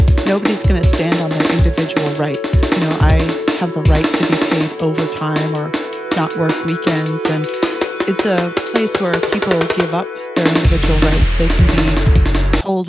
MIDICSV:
0, 0, Header, 1, 5, 480
1, 0, Start_track
1, 0, Key_signature, 3, "minor"
1, 0, Tempo, 377358
1, 102, Time_signature, 4, 2, 24, 8
1, 16039, End_track
2, 0, Start_track
2, 0, Title_t, "Ambient pad"
2, 0, Program_c, 0, 92
2, 0, Note_on_c, 0, 64, 78
2, 0, Note_on_c, 0, 66, 73
2, 0, Note_on_c, 0, 69, 73
2, 0, Note_on_c, 0, 73, 86
2, 5810, Note_off_c, 0, 73, 0
2, 5864, Note_on_c, 0, 71, 91
2, 13490, Note_off_c, 0, 64, 0
2, 13490, Note_off_c, 0, 66, 0
2, 13491, Note_off_c, 0, 69, 0
2, 13492, Note_off_c, 0, 71, 0
2, 13537, Note_on_c, 0, 73, 94
2, 13539, Note_on_c, 0, 64, 85
2, 13539, Note_on_c, 0, 66, 77
2, 13539, Note_on_c, 0, 69, 78
2, 16039, Note_off_c, 0, 64, 0
2, 16039, Note_off_c, 0, 66, 0
2, 16039, Note_off_c, 0, 69, 0
2, 16039, Note_off_c, 0, 73, 0
2, 16039, End_track
3, 0, Start_track
3, 0, Title_t, "808-style bass"
3, 0, Program_c, 1, 38
3, 98, Note_on_c, 1, 30, 97
3, 801, Note_off_c, 1, 30, 0
3, 819, Note_on_c, 1, 28, 100
3, 1282, Note_off_c, 1, 28, 0
3, 2018, Note_on_c, 1, 30, 98
3, 2721, Note_off_c, 1, 30, 0
3, 2741, Note_on_c, 1, 28, 100
3, 3203, Note_off_c, 1, 28, 0
3, 3938, Note_on_c, 1, 30, 95
3, 4641, Note_off_c, 1, 30, 0
3, 4661, Note_on_c, 1, 28, 104
3, 5140, Note_on_c, 1, 37, 82
3, 5159, Note_off_c, 1, 28, 0
3, 5842, Note_off_c, 1, 37, 0
3, 5860, Note_on_c, 1, 30, 101
3, 6562, Note_off_c, 1, 30, 0
3, 6578, Note_on_c, 1, 28, 104
3, 7059, Note_on_c, 1, 30, 94
3, 7078, Note_off_c, 1, 28, 0
3, 7762, Note_off_c, 1, 30, 0
3, 7778, Note_on_c, 1, 30, 99
3, 8481, Note_off_c, 1, 30, 0
3, 8501, Note_on_c, 1, 28, 102
3, 8963, Note_off_c, 1, 28, 0
3, 9700, Note_on_c, 1, 30, 100
3, 10402, Note_off_c, 1, 30, 0
3, 10420, Note_on_c, 1, 28, 104
3, 10882, Note_off_c, 1, 28, 0
3, 11619, Note_on_c, 1, 30, 100
3, 12322, Note_off_c, 1, 30, 0
3, 12342, Note_on_c, 1, 28, 106
3, 12582, Note_off_c, 1, 28, 0
3, 13539, Note_on_c, 1, 30, 95
3, 14242, Note_off_c, 1, 30, 0
3, 14262, Note_on_c, 1, 28, 103
3, 14740, Note_on_c, 1, 30, 94
3, 14759, Note_off_c, 1, 28, 0
3, 15442, Note_off_c, 1, 30, 0
3, 15461, Note_on_c, 1, 30, 95
3, 16039, Note_off_c, 1, 30, 0
3, 16039, End_track
4, 0, Start_track
4, 0, Title_t, "Downlifter"
4, 0, Program_c, 2, 103
4, 13543, Note_on_c, 2, 60, 76
4, 16039, Note_off_c, 2, 60, 0
4, 16039, End_track
5, 0, Start_track
5, 0, Title_t, "Drums"
5, 97, Note_on_c, 9, 42, 83
5, 98, Note_on_c, 9, 36, 105
5, 223, Note_on_c, 9, 38, 46
5, 224, Note_off_c, 9, 42, 0
5, 226, Note_off_c, 9, 36, 0
5, 337, Note_off_c, 9, 38, 0
5, 337, Note_on_c, 9, 38, 48
5, 337, Note_on_c, 9, 42, 69
5, 464, Note_off_c, 9, 38, 0
5, 464, Note_off_c, 9, 42, 0
5, 576, Note_on_c, 9, 38, 110
5, 576, Note_on_c, 9, 42, 84
5, 703, Note_off_c, 9, 38, 0
5, 703, Note_off_c, 9, 42, 0
5, 819, Note_on_c, 9, 36, 92
5, 819, Note_on_c, 9, 42, 65
5, 946, Note_off_c, 9, 36, 0
5, 947, Note_off_c, 9, 42, 0
5, 1060, Note_on_c, 9, 36, 105
5, 1060, Note_on_c, 9, 46, 76
5, 1186, Note_on_c, 9, 38, 53
5, 1187, Note_off_c, 9, 36, 0
5, 1187, Note_off_c, 9, 46, 0
5, 1303, Note_on_c, 9, 42, 65
5, 1313, Note_off_c, 9, 38, 0
5, 1424, Note_on_c, 9, 38, 117
5, 1430, Note_off_c, 9, 42, 0
5, 1540, Note_on_c, 9, 42, 78
5, 1551, Note_off_c, 9, 38, 0
5, 1664, Note_on_c, 9, 38, 41
5, 1667, Note_off_c, 9, 42, 0
5, 1781, Note_off_c, 9, 38, 0
5, 1781, Note_on_c, 9, 38, 88
5, 1781, Note_on_c, 9, 42, 66
5, 1841, Note_off_c, 9, 38, 0
5, 1841, Note_off_c, 9, 42, 0
5, 1841, Note_on_c, 9, 38, 84
5, 1841, Note_on_c, 9, 42, 67
5, 1901, Note_off_c, 9, 38, 0
5, 1901, Note_off_c, 9, 42, 0
5, 1901, Note_on_c, 9, 38, 101
5, 1901, Note_on_c, 9, 42, 81
5, 2017, Note_off_c, 9, 42, 0
5, 2017, Note_on_c, 9, 42, 84
5, 2019, Note_on_c, 9, 36, 104
5, 2028, Note_off_c, 9, 38, 0
5, 2144, Note_off_c, 9, 42, 0
5, 2147, Note_off_c, 9, 36, 0
5, 2257, Note_on_c, 9, 38, 50
5, 2257, Note_on_c, 9, 42, 69
5, 2384, Note_off_c, 9, 38, 0
5, 2384, Note_off_c, 9, 42, 0
5, 2499, Note_on_c, 9, 38, 114
5, 2499, Note_on_c, 9, 42, 84
5, 2623, Note_off_c, 9, 38, 0
5, 2623, Note_on_c, 9, 38, 44
5, 2626, Note_off_c, 9, 42, 0
5, 2738, Note_on_c, 9, 42, 67
5, 2750, Note_off_c, 9, 38, 0
5, 2865, Note_off_c, 9, 42, 0
5, 2979, Note_on_c, 9, 42, 85
5, 3106, Note_off_c, 9, 42, 0
5, 3106, Note_on_c, 9, 38, 43
5, 3219, Note_on_c, 9, 42, 67
5, 3220, Note_on_c, 9, 36, 93
5, 3233, Note_off_c, 9, 38, 0
5, 3343, Note_on_c, 9, 38, 53
5, 3346, Note_off_c, 9, 42, 0
5, 3348, Note_off_c, 9, 36, 0
5, 3458, Note_off_c, 9, 38, 0
5, 3458, Note_on_c, 9, 38, 111
5, 3458, Note_on_c, 9, 42, 84
5, 3583, Note_off_c, 9, 38, 0
5, 3583, Note_on_c, 9, 38, 54
5, 3585, Note_off_c, 9, 42, 0
5, 3701, Note_off_c, 9, 38, 0
5, 3701, Note_on_c, 9, 38, 47
5, 3701, Note_on_c, 9, 42, 65
5, 3824, Note_on_c, 9, 36, 92
5, 3828, Note_off_c, 9, 38, 0
5, 3828, Note_off_c, 9, 42, 0
5, 3936, Note_on_c, 9, 42, 85
5, 3940, Note_off_c, 9, 36, 0
5, 3940, Note_on_c, 9, 36, 108
5, 4064, Note_off_c, 9, 42, 0
5, 4064, Note_on_c, 9, 38, 47
5, 4067, Note_off_c, 9, 36, 0
5, 4183, Note_off_c, 9, 38, 0
5, 4183, Note_on_c, 9, 38, 50
5, 4183, Note_on_c, 9, 42, 66
5, 4310, Note_off_c, 9, 38, 0
5, 4310, Note_off_c, 9, 42, 0
5, 4421, Note_on_c, 9, 38, 112
5, 4421, Note_on_c, 9, 42, 87
5, 4548, Note_off_c, 9, 38, 0
5, 4548, Note_off_c, 9, 42, 0
5, 4899, Note_on_c, 9, 46, 75
5, 4900, Note_on_c, 9, 36, 107
5, 5024, Note_on_c, 9, 38, 54
5, 5027, Note_off_c, 9, 36, 0
5, 5027, Note_off_c, 9, 46, 0
5, 5140, Note_off_c, 9, 38, 0
5, 5140, Note_on_c, 9, 38, 102
5, 5140, Note_on_c, 9, 42, 79
5, 5263, Note_off_c, 9, 38, 0
5, 5263, Note_off_c, 9, 42, 0
5, 5263, Note_on_c, 9, 38, 102
5, 5263, Note_on_c, 9, 42, 82
5, 5379, Note_off_c, 9, 38, 0
5, 5379, Note_off_c, 9, 42, 0
5, 5379, Note_on_c, 9, 38, 105
5, 5379, Note_on_c, 9, 42, 80
5, 5501, Note_off_c, 9, 38, 0
5, 5501, Note_off_c, 9, 42, 0
5, 5501, Note_on_c, 9, 38, 105
5, 5501, Note_on_c, 9, 42, 77
5, 5617, Note_off_c, 9, 38, 0
5, 5617, Note_off_c, 9, 42, 0
5, 5617, Note_on_c, 9, 38, 104
5, 5617, Note_on_c, 9, 42, 78
5, 5742, Note_off_c, 9, 38, 0
5, 5742, Note_off_c, 9, 42, 0
5, 5742, Note_on_c, 9, 38, 103
5, 5742, Note_on_c, 9, 42, 81
5, 5858, Note_off_c, 9, 38, 0
5, 5858, Note_off_c, 9, 42, 0
5, 5858, Note_on_c, 9, 38, 48
5, 5858, Note_on_c, 9, 42, 84
5, 5986, Note_off_c, 9, 38, 0
5, 5986, Note_off_c, 9, 42, 0
5, 6097, Note_on_c, 9, 42, 65
5, 6225, Note_off_c, 9, 42, 0
5, 6336, Note_on_c, 9, 38, 50
5, 6336, Note_on_c, 9, 42, 88
5, 6463, Note_off_c, 9, 38, 0
5, 6463, Note_off_c, 9, 42, 0
5, 6575, Note_on_c, 9, 42, 67
5, 6702, Note_off_c, 9, 42, 0
5, 6817, Note_on_c, 9, 38, 52
5, 6817, Note_on_c, 9, 42, 84
5, 6944, Note_off_c, 9, 38, 0
5, 6944, Note_off_c, 9, 42, 0
5, 7058, Note_on_c, 9, 42, 60
5, 7185, Note_off_c, 9, 42, 0
5, 7299, Note_on_c, 9, 38, 55
5, 7299, Note_on_c, 9, 42, 82
5, 7426, Note_off_c, 9, 38, 0
5, 7426, Note_off_c, 9, 42, 0
5, 7540, Note_on_c, 9, 42, 70
5, 7667, Note_off_c, 9, 42, 0
5, 7779, Note_on_c, 9, 38, 57
5, 7779, Note_on_c, 9, 42, 88
5, 7906, Note_off_c, 9, 38, 0
5, 7906, Note_off_c, 9, 42, 0
5, 8019, Note_on_c, 9, 42, 69
5, 8146, Note_off_c, 9, 42, 0
5, 8259, Note_on_c, 9, 38, 61
5, 8259, Note_on_c, 9, 42, 88
5, 8386, Note_off_c, 9, 38, 0
5, 8386, Note_off_c, 9, 42, 0
5, 8499, Note_on_c, 9, 42, 69
5, 8626, Note_off_c, 9, 42, 0
5, 8737, Note_on_c, 9, 38, 64
5, 8737, Note_on_c, 9, 46, 83
5, 8864, Note_off_c, 9, 38, 0
5, 8864, Note_off_c, 9, 46, 0
5, 8980, Note_on_c, 9, 42, 69
5, 9108, Note_off_c, 9, 42, 0
5, 9221, Note_on_c, 9, 38, 69
5, 9221, Note_on_c, 9, 42, 78
5, 9348, Note_off_c, 9, 38, 0
5, 9348, Note_off_c, 9, 42, 0
5, 9461, Note_on_c, 9, 42, 69
5, 9523, Note_off_c, 9, 42, 0
5, 9523, Note_on_c, 9, 42, 69
5, 9587, Note_off_c, 9, 42, 0
5, 9587, Note_on_c, 9, 42, 82
5, 9701, Note_off_c, 9, 42, 0
5, 9701, Note_on_c, 9, 38, 72
5, 9701, Note_on_c, 9, 42, 87
5, 9828, Note_off_c, 9, 38, 0
5, 9828, Note_off_c, 9, 42, 0
5, 9940, Note_on_c, 9, 38, 78
5, 9940, Note_on_c, 9, 42, 68
5, 10068, Note_off_c, 9, 38, 0
5, 10068, Note_off_c, 9, 42, 0
5, 10181, Note_on_c, 9, 38, 79
5, 10181, Note_on_c, 9, 42, 86
5, 10308, Note_off_c, 9, 38, 0
5, 10308, Note_off_c, 9, 42, 0
5, 10420, Note_on_c, 9, 38, 79
5, 10420, Note_on_c, 9, 42, 78
5, 10547, Note_off_c, 9, 38, 0
5, 10547, Note_off_c, 9, 42, 0
5, 10660, Note_on_c, 9, 38, 80
5, 10660, Note_on_c, 9, 42, 88
5, 10788, Note_off_c, 9, 38, 0
5, 10788, Note_off_c, 9, 42, 0
5, 10898, Note_on_c, 9, 38, 85
5, 10898, Note_on_c, 9, 42, 80
5, 11023, Note_off_c, 9, 42, 0
5, 11023, Note_on_c, 9, 42, 83
5, 11026, Note_off_c, 9, 38, 0
5, 11136, Note_off_c, 9, 42, 0
5, 11136, Note_on_c, 9, 38, 87
5, 11136, Note_on_c, 9, 42, 89
5, 11263, Note_off_c, 9, 38, 0
5, 11263, Note_off_c, 9, 42, 0
5, 11378, Note_on_c, 9, 38, 91
5, 11378, Note_on_c, 9, 42, 70
5, 11505, Note_off_c, 9, 38, 0
5, 11505, Note_off_c, 9, 42, 0
5, 11618, Note_on_c, 9, 38, 91
5, 11618, Note_on_c, 9, 42, 88
5, 11741, Note_off_c, 9, 38, 0
5, 11741, Note_on_c, 9, 38, 82
5, 11746, Note_off_c, 9, 42, 0
5, 11860, Note_off_c, 9, 38, 0
5, 11860, Note_on_c, 9, 38, 98
5, 11860, Note_on_c, 9, 42, 70
5, 11985, Note_off_c, 9, 38, 0
5, 11985, Note_on_c, 9, 38, 86
5, 11987, Note_off_c, 9, 42, 0
5, 12098, Note_off_c, 9, 38, 0
5, 12098, Note_on_c, 9, 38, 96
5, 12098, Note_on_c, 9, 42, 87
5, 12224, Note_off_c, 9, 38, 0
5, 12224, Note_on_c, 9, 38, 87
5, 12225, Note_off_c, 9, 42, 0
5, 12339, Note_off_c, 9, 38, 0
5, 12339, Note_on_c, 9, 38, 97
5, 12339, Note_on_c, 9, 42, 79
5, 12462, Note_off_c, 9, 38, 0
5, 12462, Note_on_c, 9, 38, 92
5, 12466, Note_off_c, 9, 42, 0
5, 12589, Note_off_c, 9, 38, 0
5, 13184, Note_on_c, 9, 38, 52
5, 13299, Note_off_c, 9, 38, 0
5, 13299, Note_on_c, 9, 38, 80
5, 13424, Note_off_c, 9, 38, 0
5, 13424, Note_on_c, 9, 38, 82
5, 13541, Note_on_c, 9, 36, 114
5, 13541, Note_on_c, 9, 42, 86
5, 13541, Note_on_c, 9, 49, 90
5, 13552, Note_off_c, 9, 38, 0
5, 13668, Note_off_c, 9, 36, 0
5, 13669, Note_off_c, 9, 42, 0
5, 13669, Note_off_c, 9, 49, 0
5, 13780, Note_on_c, 9, 38, 51
5, 13780, Note_on_c, 9, 42, 68
5, 13908, Note_off_c, 9, 38, 0
5, 13908, Note_off_c, 9, 42, 0
5, 14020, Note_on_c, 9, 38, 113
5, 14020, Note_on_c, 9, 42, 90
5, 14147, Note_off_c, 9, 38, 0
5, 14147, Note_off_c, 9, 42, 0
5, 14148, Note_on_c, 9, 38, 45
5, 14263, Note_on_c, 9, 42, 68
5, 14275, Note_off_c, 9, 38, 0
5, 14390, Note_off_c, 9, 42, 0
5, 14503, Note_on_c, 9, 42, 85
5, 14627, Note_on_c, 9, 38, 44
5, 14631, Note_off_c, 9, 42, 0
5, 14741, Note_on_c, 9, 36, 95
5, 14741, Note_on_c, 9, 42, 69
5, 14754, Note_off_c, 9, 38, 0
5, 14867, Note_on_c, 9, 38, 53
5, 14868, Note_off_c, 9, 42, 0
5, 14869, Note_off_c, 9, 36, 0
5, 14983, Note_off_c, 9, 38, 0
5, 14983, Note_on_c, 9, 38, 120
5, 14983, Note_on_c, 9, 42, 85
5, 15108, Note_off_c, 9, 38, 0
5, 15108, Note_on_c, 9, 38, 56
5, 15110, Note_off_c, 9, 42, 0
5, 15221, Note_off_c, 9, 38, 0
5, 15221, Note_on_c, 9, 38, 51
5, 15221, Note_on_c, 9, 42, 71
5, 15345, Note_on_c, 9, 36, 100
5, 15348, Note_off_c, 9, 38, 0
5, 15348, Note_off_c, 9, 42, 0
5, 15461, Note_off_c, 9, 36, 0
5, 15461, Note_on_c, 9, 36, 111
5, 15461, Note_on_c, 9, 42, 85
5, 15588, Note_off_c, 9, 36, 0
5, 15588, Note_off_c, 9, 42, 0
5, 15589, Note_on_c, 9, 38, 48
5, 15703, Note_off_c, 9, 38, 0
5, 15703, Note_on_c, 9, 38, 51
5, 15703, Note_on_c, 9, 42, 70
5, 15831, Note_off_c, 9, 38, 0
5, 15831, Note_off_c, 9, 42, 0
5, 15942, Note_on_c, 9, 38, 120
5, 15942, Note_on_c, 9, 42, 86
5, 16039, Note_off_c, 9, 38, 0
5, 16039, Note_off_c, 9, 42, 0
5, 16039, End_track
0, 0, End_of_file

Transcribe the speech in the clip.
nobody's going to stand on their individual rights. You know, I have the right to be paid overtime or not work weekends. And it's a place where people give up their individual rights. They can be told